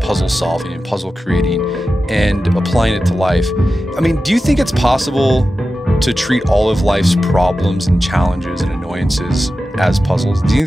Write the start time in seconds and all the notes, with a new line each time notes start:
Already playing: G3 C4 D4 A4 B4 C5 D5 E5 F5
0.03 C4 A4 C5, cross-stick, high agogo, shaker
0.13 B2 G3 D4 F4, kick, shaker
0.18 B4
0.31 high agogo, shaker
0.44 D4 B4, cross-stick, shaker
0.60 cross-stick, high agogo, shaker
1.27 D2 F3 D4 E4 A4, kick, high agogo, shaker
1.32 D4 G#4
1.39 A4
1.46 shaker
1.58 E4 C5, high agogo, shaker
1.75 F4 C5 D5, cross-stick, shaker
1.87 kick, high agogo, low woodblock, shaker
2.03 E4 C5, shaker
2.15 E2 D5, kick, shaker
2.31 F4 D5, cross-stick, high agogo, shaker
2.42 F2 F3 C4 E4, shaker
2.47 A4
2.60 G4 E5, high agogo, shaker
2.73 C3 C5, kick, cross-stick, shaker
2.88 G4 E5, high agogo, shaker
3.01 F2 F4 D5, cross-stick, shaker
3.17 shaker
3.30 F2 A4, kick, shaker
3.46 high agogo, shaker
3.56 C2 G3 C4 D4 G4, kick, high agogo, shaker
3.61 B4
3.68 C5
3.75 shaker
3.87 E4 C5, high agogo, shaker
4.03 F4 C5 D5, kick, cross-stick, shaker
4.16 high agogo, low woodblock, shaker
4.32 E4 C5, shaker
4.43 D2 D5, kick, shaker
4.60 F4 D5, cross-stick, high agogo, shaker
4.70 B2 G3 D4 F4, kick, shaker
4.75 B4
4.89 high agogo, shaker
5.01 D4 B4, cross-stick, shaker
5.17 A2, cross-stick, high agogo, shaker
5.30 G2 D4 A4, kick, cross-stick, shaker
5.46 shaker
5.58 B2 B3 G4 B4, cross-stick, shaker
5.74 high agogo, shaker
5.85 D2 F3 D4 E4 A4, kick, high agogo, shaker
5.90 A4
6.03 shaker
6.15 E4 C5, high agogo, shaker
6.32 F4 D5, cross-stick, shaker
6.44 kick, high agogo, low woodblock, shaker
6.60 E4 C5, shaker
6.72 E2, kick, shaker
6.88 F4 D5, cross-stick, high agogo, shaker
6.99 F2 F3 C4 E4, shaker
7.04 G#4
7.10 A4
7.17 G4 E5, high agogo, shaker
7.30 C3, kick, cross-stick, shaker
7.46 G4 E5, high agogo, shaker
7.58 F2 F4 D5, cross-stick, shaker
7.75 shaker
7.87 F2, kick, shaker
8.03 high agogo, shaker
8.13 C2 G3 C4 D4, kick, high agogo, shaker
8.18 C5
8.32 shaker
8.44 E4 C5, high agogo, shaker
8.60 C4 A4, kick, cross-stick, shaker
8.73 high agogo, low woodblock, shaker
8.89 B3 G4, shaker
9.01 D2, kick, shaker
9.17 C4 A4, cross-stick, high agogo, shaker
9.27 B2 G3 D4 F4, kick, shaker
9.32 B4
9.46 high agogo, shaker
9.58 D4 B4, cross-stick, shaker
9.74 A2, cross-stick, high agogo, shaker
9.87 G2 D4 A4 F5, kick, high tom, shaker
10.03 D5, mid tom, shaker
10.16 B2 D4 B4, mid tom, shaker
10.31 floor tom, high agogo, shaker
10.42 D2 D3 F3 A3 D4 E4 A4, kick, crash, high agogo, shaker
10.46 D4 A4